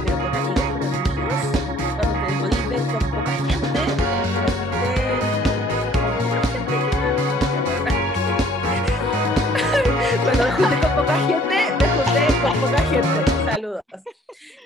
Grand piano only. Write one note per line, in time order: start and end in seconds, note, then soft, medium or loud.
0.07 0.21 A#3 medium
0.07 0.21 D#4 medium
0.07 0.21 F4 loud
0.32 0.45 C#3 medium
0.32 0.45 G#3 medium
0.43 0.57 A#3 medium
0.43 0.54 D#4 medium
0.43 0.54 F4 medium
0.56 0.61 F4 soft
0.68 0.81 C#3 medium
0.68 0.81 G#3 medium
0.80 0.94 A#3 medium
0.80 0.94 D#4 medium
0.80 0.94 F4 medium
1.17 1.30 A#3 medium
1.17 1.30 D#4 medium
1.17 1.31 F4 medium
1.42 1.55 C#3 medium
1.42 1.55 G#3 medium
1.54 1.67 D#4 medium
1.54 1.67 F4 medium
1.66 1.79 C#3 medium
1.66 1.80 G#3 medium
1.77 1.91 D#4 medium
1.77 1.92 F4 medium
2.02 2.16 A#3 medium
2.02 2.16 D#4 medium
2.02 2.16 F4 loud
2.27 2.40 C#3 medium
2.27 2.40 G#3 medium
2.39 2.53 A#3 medium
2.39 2.50 D#4 medium
2.39 2.51 F4 medium
2.52 2.57 D#4 soft
2.52 2.57 F4 soft
2.64 2.77 C#3 medium
2.64 2.77 G#3 medium
2.76 2.89 A#3 medium
2.76 2.90 D#4 medium
2.76 2.90 F4 medium
3.12 3.26 A#3 medium
3.12 3.26 D#4 medium
3.12 3.26 F4 medium
3.37 3.51 C#3 medium
3.37 3.51 G#3 medium
3.62 3.75 A#3 medium
3.62 3.75 D#4 medium
3.62 3.75 F4 medium
3.87 3.99 C#3 medium
3.87 4.00 G#3 medium
3.99 4.12 A#3 medium
3.99 4.12 F4 medium
3.99 4.12 G#4 medium
4.23 4.36 F#3 medium
4.35 4.48 A#3 medium
4.35 4.47 F4 medium
4.35 4.47 G#4 medium
4.60 4.73 F#3 medium
4.72 4.85 A#3 medium
4.72 4.85 F4 medium
4.72 4.85 G#4 medium
5.09 5.22 B3 medium
5.09 5.22 F#4 medium
5.09 5.22 A#4 medium
5.33 5.46 G#2 medium
5.33 5.46 D#3 medium
5.45 5.58 F#4 medium
5.45 5.58 A#4 medium
5.57 5.70 G#2 medium
5.57 5.70 D#3 medium
5.69 5.83 F#4 medium
5.69 5.83 A#4 medium
5.94 6.07 C#4 medium
5.94 6.07 F4 medium
5.94 6.07 G#4 loud
6.18 6.31 A#2 soft
6.18 6.31 F3 medium
6.30 6.43 C#4 medium
6.30 6.41 F4 medium
6.30 6.41 G#4 medium
6.42 6.47 F4 soft
6.42 6.47 G#4 soft
6.55 6.68 A#2 medium
6.55 6.68 F3 medium
6.67 6.80 B3 medium
6.67 6.80 D#4 medium
6.67 6.80 F#4 medium
7.03 7.17 B3 medium
7.03 7.17 D#4 medium
7.03 7.17 F#4 medium
7.28 7.41 C#3 medium
7.28 7.41 G#3 medium
7.52 7.66 B3 medium
7.52 7.66 D#4 medium
7.52 7.66 F#4 medium
7.77 7.90 C#3 medium
7.77 7.90 G#3 medium
7.89 8.03 A#3 medium
7.89 8.03 F4 medium
7.89 8.03 G#4 medium
8.14 8.27 F#3 medium
8.26 8.39 A#3 medium
8.26 8.37 F4 medium
8.26 8.38 G#4 medium
8.51 8.64 F#3 medium
8.63 8.76 A#3 medium
8.63 8.76 F4 medium
8.63 8.76 G#4 medium
9.00 9.13 B3 medium
9.00 9.13 F#4 medium
9.00 9.13 A#4 medium
9.25 9.38 G#2 medium
9.25 9.37 D#3 medium
9.36 9.49 F#4 medium
9.36 9.50 A#4 medium
9.49 9.62 G#2 medium
9.49 9.62 D#3 medium
9.60 9.73 F#4 medium
9.60 9.74 A#4 medium
9.85 9.98 C#4 medium
9.85 9.98 F4 medium
9.85 9.98 G#4 medium
10.09 10.23 A#2 medium
10.09 10.22 F3 medium
10.22 10.35 C#4 medium
10.22 10.33 F4 medium
10.22 10.33 G#4 medium
10.34 10.39 F4 soft
10.34 10.39 G#4 soft
10.47 10.60 A#2 medium
10.47 10.59 F3 medium
10.58 10.71 B3 medium
10.58 10.72 D#4 medium
10.58 10.72 F#4 medium
10.95 11.08 B3 medium
10.95 11.08 D#4 medium
10.95 11.08 F#4 medium
11.19 11.32 C#3 medium
11.19 11.32 G#3 medium
11.43 11.57 B3 medium
11.43 11.57 D#4 medium
11.43 11.57 F#4 medium
11.68 11.82 C#3 medium
11.68 11.79 G#3 medium
11.80 11.94 G#3 medium
11.80 11.94 C#4 medium
11.80 11.94 F4 loud
12.05 12.18 A#2 medium
12.05 12.18 F3 medium
12.17 12.30 G#3 medium
12.17 12.28 C#4 medium
12.17 12.28 F4 medium
12.30 12.35 C#4 soft
12.30 12.35 F4 soft
12.41 12.55 A#2 medium
12.41 12.55 F3 medium
12.53 12.67 G#3 medium
12.53 12.67 C#4 medium
12.53 12.67 F4 medium
12.89 13.03 F#3 medium
12.89 13.03 C#4 medium
12.89 13.03 F4 medium
13.14 13.28 D#3 medium
13.27 13.40 C#4 medium
13.27 13.40 F4 medium
13.39 13.52 D#3 medium
13.51 13.56 C#4 medium
13.51 13.56 F4 medium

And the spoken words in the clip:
pero con amigos, con amigos, cuando te podís ver con poca gente, eh, me junté con poca gente que eran, oh, qué huevona, cuando me junté con poca gente, me junté con poca gente. Saludos.